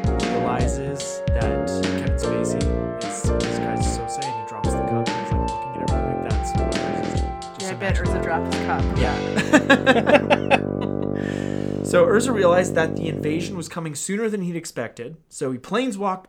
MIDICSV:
0, 0, Header, 1, 5, 480
1, 0, Start_track
1, 0, Tempo, 802139
1, 1562, Time_signature, 4, 2, 24, 8
1, 2526, Tempo, 834492
1, 3966, Tempo, 884956
1, 4926, Tempo, 925926
1, 5406, Tempo, 940439
1, 8067, End_track
2, 0, Start_track
2, 0, Title_t, "Soft synth lead"
2, 0, Program_c, 0, 80
2, 0, Note_on_c, 0, 77, 107
2, 380, Note_on_c, 0, 73, 95
2, 389, Note_off_c, 0, 77, 0
2, 1343, Note_on_c, 0, 74, 96
2, 1352, Note_off_c, 0, 73, 0
2, 1490, Note_on_c, 0, 76, 97
2, 1499, Note_off_c, 0, 74, 0
2, 1811, Note_off_c, 0, 76, 0
2, 1814, Note_on_c, 0, 77, 90
2, 1898, Note_off_c, 0, 77, 0
2, 2057, Note_on_c, 0, 79, 110
2, 2537, Note_on_c, 0, 81, 107
2, 2546, Note_off_c, 0, 79, 0
2, 2771, Note_on_c, 0, 79, 109
2, 2780, Note_off_c, 0, 81, 0
2, 3003, Note_off_c, 0, 79, 0
2, 3009, Note_on_c, 0, 81, 115
2, 3490, Note_on_c, 0, 79, 98
2, 3499, Note_off_c, 0, 81, 0
2, 4932, Note_off_c, 0, 79, 0
2, 8067, End_track
3, 0, Start_track
3, 0, Title_t, "Grand piano"
3, 0, Program_c, 1, 0
3, 0, Control_c, 1, 64, 127
3, 0, Note_on_c, 1, 54, 68
3, 0, Note_on_c, 1, 61, 56
3, 0, Note_on_c, 1, 68, 56
3, 0, Note_on_c, 1, 70, 57
3, 0, Note_on_c, 1, 77, 74
3, 33, Note_off_c, 1, 54, 0
3, 33, Note_on_c, 1, 54, 68
3, 37, Note_off_c, 1, 61, 0
3, 37, Note_on_c, 1, 61, 57
3, 44, Note_off_c, 1, 68, 0
3, 44, Note_on_c, 1, 68, 64
3, 48, Note_off_c, 1, 70, 0
3, 48, Note_on_c, 1, 70, 63
3, 53, Note_on_c, 1, 66, 68
3, 801, Note_off_c, 1, 54, 0
3, 803, Note_off_c, 1, 61, 0
3, 806, Note_off_c, 1, 68, 0
3, 809, Note_off_c, 1, 70, 0
3, 811, Note_off_c, 1, 66, 0
3, 842, Note_on_c, 1, 54, 64
3, 847, Note_on_c, 1, 61, 62
3, 853, Note_on_c, 1, 68, 65
3, 858, Note_on_c, 1, 70, 56
3, 862, Note_off_c, 1, 77, 0
3, 862, Note_on_c, 1, 77, 76
3, 1322, Note_off_c, 1, 54, 0
3, 1323, Note_on_c, 1, 58, 68
3, 1324, Note_off_c, 1, 61, 0
3, 1328, Note_off_c, 1, 68, 0
3, 1328, Note_on_c, 1, 65, 60
3, 1330, Note_off_c, 1, 70, 0
3, 1330, Control_c, 1, 64, 0
3, 1332, Note_off_c, 1, 77, 0
3, 1333, Note_on_c, 1, 69, 71
3, 1338, Note_on_c, 1, 72, 71
3, 1343, Note_on_c, 1, 74, 80
3, 1450, Control_c, 1, 64, 127
3, 1902, Note_off_c, 1, 58, 0
3, 1904, Note_off_c, 1, 65, 0
3, 1907, Note_off_c, 1, 69, 0
3, 1909, Note_off_c, 1, 72, 0
3, 1912, Note_off_c, 1, 74, 0
3, 1947, Note_on_c, 1, 58, 65
3, 1954, Note_on_c, 1, 65, 62
3, 1955, Note_on_c, 1, 69, 57
3, 1965, Note_on_c, 1, 72, 61
3, 1968, Note_on_c, 1, 74, 76
3, 2718, Note_off_c, 1, 58, 0
3, 2721, Note_off_c, 1, 65, 0
3, 2722, Note_off_c, 1, 69, 0
3, 2726, Note_off_c, 1, 72, 0
3, 2728, Note_off_c, 1, 74, 0
3, 2762, Note_on_c, 1, 58, 64
3, 2765, Note_on_c, 1, 65, 61
3, 2770, Note_on_c, 1, 69, 53
3, 2776, Note_on_c, 1, 72, 56
3, 2782, Note_on_c, 1, 73, 54
3, 2819, Note_off_c, 1, 73, 0
3, 2819, Note_on_c, 1, 74, 69
3, 3441, Note_off_c, 1, 58, 0
3, 3443, Note_off_c, 1, 65, 0
3, 3445, Note_off_c, 1, 69, 0
3, 3448, Note_off_c, 1, 72, 0
3, 3470, Note_off_c, 1, 74, 0
3, 3481, Note_on_c, 1, 53, 61
3, 3484, Note_on_c, 1, 65, 57
3, 3485, Control_c, 1, 64, 0
3, 3488, Note_on_c, 1, 67, 52
3, 3495, Note_on_c, 1, 69, 53
3, 3497, Note_on_c, 1, 76, 64
3, 3595, Control_c, 1, 64, 127
3, 3845, Note_off_c, 1, 53, 0
3, 3846, Note_off_c, 1, 65, 0
3, 3849, Note_off_c, 1, 67, 0
3, 3852, Note_off_c, 1, 69, 0
3, 3853, Note_off_c, 1, 76, 0
3, 3871, Note_on_c, 1, 53, 63
3, 3878, Note_on_c, 1, 65, 60
3, 3881, Note_on_c, 1, 67, 61
3, 3887, Note_on_c, 1, 69, 55
3, 3891, Note_on_c, 1, 76, 74
3, 4638, Note_off_c, 1, 53, 0
3, 4641, Note_off_c, 1, 65, 0
3, 4642, Note_off_c, 1, 67, 0
3, 4645, Note_off_c, 1, 69, 0
3, 4647, Note_off_c, 1, 76, 0
3, 4680, Note_on_c, 1, 53, 71
3, 4684, Note_on_c, 1, 65, 68
3, 4687, Note_on_c, 1, 67, 63
3, 4688, Note_on_c, 1, 83, 64
3, 4691, Note_on_c, 1, 69, 65
3, 4697, Note_on_c, 1, 76, 79
3, 4826, Note_off_c, 1, 83, 0
3, 4840, Note_on_c, 1, 81, 56
3, 4923, Note_off_c, 1, 81, 0
3, 4934, Note_on_c, 1, 79, 60
3, 5135, Note_on_c, 1, 55, 68
3, 5145, Note_off_c, 1, 67, 0
3, 5152, Note_off_c, 1, 79, 0
3, 5152, Note_on_c, 1, 67, 65
3, 5163, Note_off_c, 1, 53, 0
3, 5164, Note_off_c, 1, 69, 0
3, 5165, Note_off_c, 1, 65, 0
3, 5170, Control_c, 1, 64, 0
3, 5172, Note_off_c, 1, 76, 0
3, 5172, Note_on_c, 1, 69, 62
3, 5189, Note_on_c, 1, 71, 65
3, 5209, Note_on_c, 1, 78, 70
3, 5256, Control_c, 1, 64, 127
3, 5413, Control_c, 1, 64, 0
3, 5517, Control_c, 1, 64, 127
3, 7543, Note_off_c, 1, 55, 0
3, 7560, Note_off_c, 1, 67, 0
3, 7578, Note_off_c, 1, 69, 0
3, 7596, Note_off_c, 1, 71, 0
3, 7616, Note_off_c, 1, 78, 0
3, 8067, End_track
4, 0, Start_track
4, 0, Title_t, "Tuba"
4, 0, Program_c, 2, 58
4, 28, Note_on_c, 2, 34, 77
4, 440, Note_off_c, 2, 34, 0
4, 848, Note_on_c, 2, 37, 85
4, 1004, Note_on_c, 2, 42, 77
4, 1013, Note_off_c, 2, 37, 0
4, 1204, Note_off_c, 2, 42, 0
4, 1331, Note_on_c, 2, 34, 98
4, 1736, Note_off_c, 2, 34, 0
4, 1944, Note_on_c, 2, 34, 78
4, 2359, Note_off_c, 2, 34, 0
4, 2770, Note_on_c, 2, 36, 76
4, 2892, Note_off_c, 2, 36, 0
4, 2916, Note_on_c, 2, 46, 86
4, 2989, Note_off_c, 2, 46, 0
4, 3005, Note_on_c, 2, 34, 39
4, 3063, Note_off_c, 2, 34, 0
4, 3158, Note_on_c, 2, 34, 83
4, 3230, Note_off_c, 2, 34, 0
4, 3396, Note_on_c, 2, 28, 75
4, 3470, Note_off_c, 2, 28, 0
4, 3485, Note_on_c, 2, 29, 83
4, 3689, Note_off_c, 2, 29, 0
4, 3868, Note_on_c, 2, 28, 71
4, 4277, Note_off_c, 2, 28, 0
4, 4688, Note_on_c, 2, 29, 66
4, 4815, Note_off_c, 2, 29, 0
4, 4840, Note_on_c, 2, 41, 77
4, 5151, Note_off_c, 2, 41, 0
4, 5170, Note_on_c, 2, 31, 85
4, 7577, Note_off_c, 2, 31, 0
4, 8067, End_track
5, 0, Start_track
5, 0, Title_t, "Drums"
5, 24, Note_on_c, 9, 36, 96
5, 39, Note_on_c, 9, 42, 42
5, 84, Note_off_c, 9, 36, 0
5, 99, Note_off_c, 9, 42, 0
5, 118, Note_on_c, 9, 42, 96
5, 137, Note_on_c, 9, 38, 122
5, 142, Note_on_c, 9, 39, 87
5, 178, Note_off_c, 9, 42, 0
5, 197, Note_off_c, 9, 38, 0
5, 202, Note_off_c, 9, 39, 0
5, 277, Note_on_c, 9, 63, 66
5, 337, Note_off_c, 9, 63, 0
5, 356, Note_on_c, 9, 36, 86
5, 364, Note_on_c, 9, 42, 65
5, 373, Note_on_c, 9, 62, 25
5, 373, Note_on_c, 9, 64, 60
5, 415, Note_off_c, 9, 36, 0
5, 423, Note_off_c, 9, 42, 0
5, 433, Note_off_c, 9, 62, 0
5, 433, Note_off_c, 9, 64, 0
5, 520, Note_on_c, 9, 64, 62
5, 579, Note_off_c, 9, 64, 0
5, 598, Note_on_c, 9, 42, 77
5, 607, Note_on_c, 9, 62, 30
5, 658, Note_off_c, 9, 42, 0
5, 667, Note_off_c, 9, 62, 0
5, 763, Note_on_c, 9, 36, 81
5, 823, Note_off_c, 9, 36, 0
5, 844, Note_on_c, 9, 62, 29
5, 844, Note_on_c, 9, 63, 64
5, 846, Note_on_c, 9, 36, 68
5, 847, Note_on_c, 9, 42, 62
5, 903, Note_off_c, 9, 62, 0
5, 903, Note_off_c, 9, 63, 0
5, 906, Note_off_c, 9, 36, 0
5, 907, Note_off_c, 9, 42, 0
5, 1085, Note_on_c, 9, 62, 23
5, 1085, Note_on_c, 9, 63, 52
5, 1095, Note_on_c, 9, 42, 66
5, 1102, Note_on_c, 9, 38, 94
5, 1107, Note_on_c, 9, 39, 75
5, 1145, Note_off_c, 9, 62, 0
5, 1145, Note_off_c, 9, 63, 0
5, 1155, Note_off_c, 9, 42, 0
5, 1161, Note_off_c, 9, 38, 0
5, 1167, Note_off_c, 9, 39, 0
5, 1240, Note_on_c, 9, 36, 79
5, 1300, Note_off_c, 9, 36, 0
5, 1322, Note_on_c, 9, 62, 28
5, 1337, Note_on_c, 9, 42, 55
5, 1382, Note_off_c, 9, 62, 0
5, 1397, Note_off_c, 9, 42, 0
5, 1561, Note_on_c, 9, 42, 93
5, 1564, Note_on_c, 9, 36, 109
5, 1620, Note_off_c, 9, 42, 0
5, 1624, Note_off_c, 9, 36, 0
5, 1804, Note_on_c, 9, 42, 54
5, 1817, Note_on_c, 9, 38, 29
5, 1863, Note_off_c, 9, 42, 0
5, 1876, Note_off_c, 9, 38, 0
5, 1941, Note_on_c, 9, 36, 93
5, 1956, Note_on_c, 9, 42, 39
5, 2001, Note_off_c, 9, 36, 0
5, 2015, Note_off_c, 9, 42, 0
5, 2037, Note_on_c, 9, 42, 87
5, 2056, Note_on_c, 9, 38, 111
5, 2061, Note_on_c, 9, 39, 93
5, 2097, Note_off_c, 9, 42, 0
5, 2116, Note_off_c, 9, 38, 0
5, 2121, Note_off_c, 9, 39, 0
5, 2277, Note_on_c, 9, 36, 80
5, 2291, Note_on_c, 9, 42, 62
5, 2302, Note_on_c, 9, 38, 30
5, 2337, Note_off_c, 9, 36, 0
5, 2350, Note_off_c, 9, 42, 0
5, 2361, Note_off_c, 9, 38, 0
5, 2525, Note_on_c, 9, 42, 73
5, 2583, Note_off_c, 9, 42, 0
5, 2766, Note_on_c, 9, 36, 61
5, 2771, Note_on_c, 9, 42, 56
5, 2824, Note_off_c, 9, 36, 0
5, 2828, Note_off_c, 9, 42, 0
5, 3010, Note_on_c, 9, 42, 58
5, 3016, Note_on_c, 9, 38, 90
5, 3021, Note_on_c, 9, 39, 70
5, 3067, Note_off_c, 9, 42, 0
5, 3074, Note_off_c, 9, 38, 0
5, 3078, Note_off_c, 9, 39, 0
5, 3155, Note_on_c, 9, 36, 79
5, 3213, Note_off_c, 9, 36, 0
5, 3251, Note_on_c, 9, 42, 57
5, 3309, Note_off_c, 9, 42, 0
5, 3480, Note_on_c, 9, 42, 85
5, 3481, Note_on_c, 9, 36, 102
5, 3537, Note_off_c, 9, 42, 0
5, 3539, Note_off_c, 9, 36, 0
5, 3724, Note_on_c, 9, 36, 74
5, 3724, Note_on_c, 9, 42, 58
5, 3737, Note_on_c, 9, 38, 27
5, 3782, Note_off_c, 9, 36, 0
5, 3782, Note_off_c, 9, 42, 0
5, 3794, Note_off_c, 9, 38, 0
5, 3865, Note_on_c, 9, 36, 89
5, 3881, Note_on_c, 9, 42, 40
5, 3922, Note_off_c, 9, 36, 0
5, 3938, Note_off_c, 9, 42, 0
5, 3964, Note_on_c, 9, 42, 87
5, 3982, Note_on_c, 9, 38, 114
5, 3986, Note_on_c, 9, 39, 88
5, 4019, Note_off_c, 9, 42, 0
5, 4036, Note_off_c, 9, 38, 0
5, 4041, Note_off_c, 9, 39, 0
5, 4133, Note_on_c, 9, 38, 29
5, 4187, Note_off_c, 9, 38, 0
5, 4196, Note_on_c, 9, 36, 71
5, 4209, Note_on_c, 9, 42, 58
5, 4251, Note_off_c, 9, 36, 0
5, 4263, Note_off_c, 9, 42, 0
5, 4343, Note_on_c, 9, 42, 36
5, 4397, Note_off_c, 9, 42, 0
5, 4440, Note_on_c, 9, 42, 73
5, 4494, Note_off_c, 9, 42, 0
5, 4601, Note_on_c, 9, 36, 71
5, 4655, Note_off_c, 9, 36, 0
5, 4685, Note_on_c, 9, 36, 68
5, 4689, Note_on_c, 9, 42, 57
5, 4739, Note_off_c, 9, 36, 0
5, 4743, Note_off_c, 9, 42, 0
5, 4939, Note_on_c, 9, 42, 65
5, 4945, Note_on_c, 9, 38, 82
5, 4949, Note_on_c, 9, 39, 65
5, 4991, Note_off_c, 9, 42, 0
5, 4996, Note_off_c, 9, 38, 0
5, 5001, Note_off_c, 9, 39, 0
5, 5081, Note_on_c, 9, 36, 69
5, 5088, Note_on_c, 9, 38, 26
5, 5133, Note_off_c, 9, 36, 0
5, 5140, Note_off_c, 9, 38, 0
5, 5167, Note_on_c, 9, 36, 84
5, 5168, Note_on_c, 9, 49, 77
5, 5219, Note_off_c, 9, 36, 0
5, 5220, Note_off_c, 9, 49, 0
5, 8067, End_track
0, 0, End_of_file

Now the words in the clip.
realizes that Kevin Spacey is is Kaiser Söze and he drops the cup and he's like looking at everything like that's what Urza's doing. Just yeah, I bet Urza that. dropped his cup. Yeah. Yeah. So Urza realized that the invasion was coming sooner than he'd expected, so he planeswalked